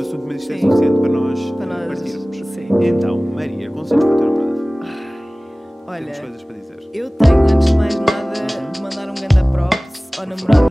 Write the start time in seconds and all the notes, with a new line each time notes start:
Already playing: F#3 C4 D4 F4 A4 A#4
0.62 G2 A#3 C4
0.67 D4 F4 A4
2.70 G2 A#3 C4 D4 F4
2.74 A#4
3.91 A#3 C#4
3.96 D#4 F4
4.00 G4
7.20 A3 C4, kick
7.24 D2 E4 F4, shaker
7.29 G4
7.48 shaker
7.66 closed hi-hat, shaker
7.90 shaker
8.08 cross-stick, shaker
8.35 shaker
8.49 closed hi-hat, shaker
8.74 shaker
8.91 shaker
9.16 shaker
9.30 C2, kick, closed hi-hat, shaker
9.72 cross-stick, shaker
9.94 shaker
10.13 closed hi-hat, shaker
10.38 shaker
10.49 A3 C4
10.53 A1 D#4 G4, kick, shaker
10.57 B4